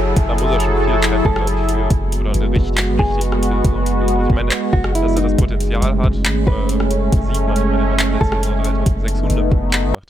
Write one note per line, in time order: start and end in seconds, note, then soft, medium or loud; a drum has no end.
0.00 0.14 F#1 loud
0.00 1.87 F#3 medium
0.00 1.87 E4 medium
0.00 1.87 G#4 medium
0.00 1.87 A4 medium
0.00 downlifter medium
0.16 1.21 F#1 loud
0.16 kick loud
0.16 closed hi-hat medium
0.38 closed hi-hat medium
0.60 closed hi-hat medium
1.03 clap loud
1.03 closed hi-hat medium
1.25 1.88 F#1 loud
1.25 1.46 A4 medium
1.25 kick loud
1.36 cross-stick loud
1.47 closed hi-hat medium
1.69 closed hi-hat medium
1.90 2.32 F#1 loud
1.90 8.82 G#3 medium
1.90 5.35 B3 medium
1.90 5.35 F#4 medium
1.90 kick loud
1.90 closed hi-hat medium
2.12 closed hi-hat medium
2.34 2.55 F#1 loud
2.34 closed hi-hat medium
2.56 2.90 F#1 loud
2.56 kick loud
2.77 clap loud
2.77 closed hi-hat medium
2.88 2.98 G#1 loud
2.99 3.62 F#1 loud
2.99 3.20 G#4 medium
2.99 kick loud
3.21 closed hi-hat medium
3.32 cross-stick medium
3.43 closed hi-hat medium
3.64 4.27 F#1 loud
3.64 kick loud
3.64 closed hi-hat medium
3.86 closed hi-hat medium
4.08 closed hi-hat medium
4.30 4.51 F#1 loud
4.30 kick loud
4.51 clap loud
4.51 closed hi-hat medium
4.73 5.36 F#1 loud
4.73 4.94 F#4 medium
4.73 kick loud
4.84 cross-stick loud
4.95 5.16 E4 medium
4.95 closed hi-hat medium
5.17 5.37 D#4 medium
5.17 closed hi-hat medium
5.38 5.80 F#1 loud
5.38 8.83 A3 medium
5.38 8.83 C#4 medium
5.38 kick loud
5.38 closed hi-hat medium
5.60 closed hi-hat medium
5.82 6.03 F#1 loud
5.82 closed hi-hat medium
6.04 6.27 F#1 loud
6.04 kick loud
6.25 6.46 G#1 loud
6.25 clap loud
6.25 closed hi-hat medium
6.47 7.10 F#1 loud
6.47 6.68 B4 medium
6.47 kick loud
6.69 closed hi-hat medium
6.80 cross-stick medium
6.91 closed hi-hat medium
7.12 8.17 F#1 loud
7.12 kick loud
7.12 closed hi-hat medium
7.34 closed hi-hat medium
7.56 closed hi-hat medium
7.99 clap loud
7.99 closed hi-hat medium
8.21 8.83 F#1 loud
8.21 8.42 A4 medium
8.21 kick loud
8.32 cross-stick loud
8.43 closed hi-hat medium
8.64 closed hi-hat medium
8.86 9.28 F#1 loud
8.86 9.95 A3 medium
8.86 9.95 B3 medium
8.86 9.95 D#4 loud
8.86 kick loud
8.86 closed hi-hat medium
9.08 closed hi-hat medium
9.30 9.51 F#1 loud
9.30 closed hi-hat medium
9.51 9.86 F#1 loud
9.51 kick loud
9.73 clap loud
9.73 closed hi-hat medium
9.84 9.94 G#1 loud